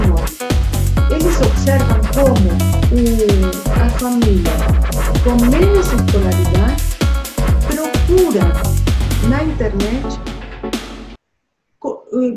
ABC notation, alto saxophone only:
X:1
M:4/4
L:1/16
Q:"Swing 16ths" 1/4=129
K:F#m
V:1 name="Alto saxophone"
z3 B, B, z3 C C z4 z C | C3 z3 E E z4 z C C z | B, z4 z A, A, z8 | C3 z3 E E E E z2 C C z2 |
z3 B, B, z3 C C z4 z C | C z12 z3 |]